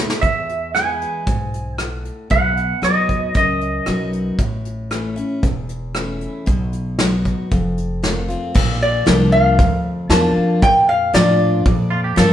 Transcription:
0.00 0.21 D#2 medium
0.00 0.17 B2 medium
0.00 0.21 G#3 medium
0.00 0.21 B3 medium
0.00 0.21 E4 medium
0.10 snare loud
0.22 1.21 E2 medium
0.22 1.04 E2 medium
0.22 0.74 E5 medium
0.22 kick medium
0.22 closed hi-hat medium
0.49 closed hi-hat medium
0.74 1.24 E3 soft
0.74 1.25 G#3 medium
0.74 1.25 B3 medium
0.74 1.25 E4 medium
0.74 1.82 G#5 medium
0.74 cross-stick loud
0.74 closed hi-hat medium
1.01 closed hi-hat medium
1.26 2.08 B1 medium
1.26 1.76 G#2 medium
1.26 kick medium
1.26 closed hi-hat medium
1.54 closed hi-hat medium
1.78 2.29 A2 medium
1.78 2.31 F#5 medium
1.78 cross-stick loud
1.78 closed hi-hat medium
2.05 closed hi-hat soft
2.30 2.72 B1 medium
2.30 3.30 B2 medium
2.30 2.80 F#5 medium
2.30 kick medium
2.30 closed hi-hat medium
2.57 closed hi-hat soft
2.82 3.27 D#2 medium
2.82 3.32 F#3 soft
2.82 3.32 B3 medium
2.82 3.33 D#4 medium
2.82 3.33 F#4 medium
2.82 3.36 D#5 medium
2.82 cross-stick loud
2.82 closed hi-hat medium
3.09 kick medium
3.09 closed hi-hat medium
3.35 3.79 C#2 medium
3.35 4.34 F#2 medium
3.35 4.10 D#5 medium
3.35 kick loud
3.35 closed hi-hat medium
3.61 closed hi-hat soft
3.86 4.31 B1 medium
3.86 4.36 F#3 medium
3.86 4.37 B3 medium
3.86 4.37 D#4 medium
3.86 4.37 F#4 medium
3.86 cross-stick loud
3.86 closed hi-hat medium
4.13 closed hi-hat soft
4.38 5.20 A1 medium
4.38 5.38 A2 medium
4.38 kick medium
4.38 closed hi-hat medium
4.65 closed hi-hat medium
4.91 5.16 E3 medium
4.91 5.16 A3 medium
4.91 5.16 C#4 medium
4.91 5.15 E4 medium
4.91 cross-stick loud
4.91 closed hi-hat medium
5.16 5.43 C#4 medium
5.16 5.42 E4 medium
5.16 closed hi-hat medium
5.43 6.25 E1 medium
5.43 6.42 E2 medium
5.43 kick medium
5.43 closed hi-hat medium
5.69 closed hi-hat medium
5.94 6.44 E3 medium
5.94 6.45 A3 medium
5.94 6.45 C#4 soft
5.94 6.46 E4 medium
5.94 cross-stick loud
5.94 closed hi-hat medium
6.21 closed hi-hat medium
6.46 7.28 B1 medium
6.46 7.46 B2 medium
6.46 kick medium
6.46 closed hi-hat medium
6.73 closed hi-hat medium
6.99 7.49 F#3 medium
6.99 7.49 B3 soft
6.99 7.49 D#4 medium
6.99 7.50 F#4 medium
6.99 snare loud
6.99 closed hi-hat medium
7.25 kick medium
7.25 closed hi-hat soft
7.51 8.33 F1 medium
7.51 8.50 F2 medium
7.51 kick medium
7.51 closed hi-hat medium
7.78 closed hi-hat medium
8.03 8.28 D#3 medium
8.03 8.28 A3 medium
8.03 8.29 C4 soft
8.03 8.27 F4 medium
8.03 snare loud
8.03 closed hi-hat medium
8.28 8.55 C4 soft
8.28 8.54 F4 medium
8.28 closed hi-hat medium
8.55 9.06 A#1 loud
8.55 9.53 A#2 loud
8.55 kick loud
8.55 crash loud
8.82 9.35 D5 medium
9.06 9.58 C2 medium
9.06 9.56 F3 medium
9.06 9.56 A#3 medium
9.06 9.57 D4 medium
9.06 9.57 F4 medium
9.06 snare loud
9.06 open hi-hat medium
9.32 10.13 F5 loud
9.59 10.09 D2 medium
9.59 10.58 F2 medium
9.59 kick loud
9.59 open hi-hat soft
10.09 10.34 E2 loud
10.09 10.60 F3 medium
10.09 10.60 A#3 medium
10.09 10.60 D4 loud
10.09 10.60 F4 loud
10.09 10.62 A5 loud
10.09 snare loud
10.09 open hi-hat medium
10.36 muted upright bass stroke soft
10.62 11.12 F2 loud
10.62 11.61 A#2 loud
10.62 10.88 G5 loud
10.62 kick loud
10.62 open hi-hat medium
10.89 11.13 F5 medium
11.13 11.64 A2 loud
11.13 11.63 F3 medium
11.13 11.64 D4 medium
11.13 11.64 F4 loud
11.13 12.32 D5 medium
11.13 snare loud
11.13 open hi-hat medium
11.66 12.32 F2 medium
11.66 12.16 A#2 medium
11.66 kick loud
11.66 open hi-hat soft
11.90 12.04 F4 medium
12.04 12.17 G4 medium
12.16 12.32 G2 loud
12.16 12.32 F3 loud
12.16 12.32 A#3 loud
12.16 12.32 D4 loud
12.16 12.32 F4 loud
12.16 12.32 A4 loud
12.16 snare loud
12.16 open hi-hat medium

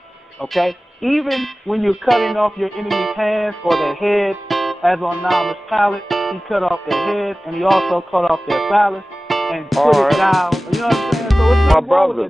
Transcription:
0.51 0.70 E4 medium
0.51 0.71 G4 medium
0.51 0.71 C5 medium
1.31 1.50 E4 medium
1.31 1.51 G4 medium
1.31 1.51 C5 medium
2.11 2.30 F4 medium
2.11 2.30 A4 medium
2.11 2.31 D5 medium
2.91 3.10 F4 medium
2.91 3.11 A4 medium
2.91 3.11 D5 medium
3.71 3.90 E4 medium
3.71 3.90 G4 medium
3.71 3.91 C5 medium
4.51 4.70 E4 medium
4.51 4.70 G4 medium
4.51 4.71 C5 loud
5.31 5.50 F4 medium
5.31 5.50 A4 medium
5.31 5.51 D5 medium
6.11 6.30 F4 medium
6.11 6.30 A4 medium
6.11 6.31 D5 medium
6.91 7.10 E4 medium
6.91 7.11 G4 medium
6.91 7.11 C5 medium
7.71 7.90 E4 medium
7.71 7.90 G4 medium
7.71 7.91 C5 loud
8.50 8.70 F4 medium
8.50 8.70 A4 medium
8.50 8.70 D5 medium
9.30 9.49 F4 medium
9.30 9.50 A4 medium
9.30 9.50 D5 medium
9.72 snare soft
9.92 snare medium
10.10 10.30 E4 medium
10.10 10.30 G4 medium
10.10 10.30 C5 medium
10.10 snare medium
10.32 snare medium
10.52 snare medium
10.73 snare medium
10.90 11.10 E4 medium
10.90 11.10 G4 loud
10.90 11.10 C5 medium
10.90 snare medium
11.12 snare medium
11.31 11.68 D2 loud
11.31 11.74 G4 loud
11.31 kick loud
11.70 11.74 C2 loud
11.70 11.74 F4 medium
11.70 11.74 A4 medium
11.70 kick medium
11.70 closed hi-hat medium

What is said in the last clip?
Okay? Even when you're cutting off your enemy's hands or their heads, as on Narmer's palette, he cut off their heads and he also cut off their phallus and put All it right. down. You know what I'm saying? So it's my nothing brother, with it.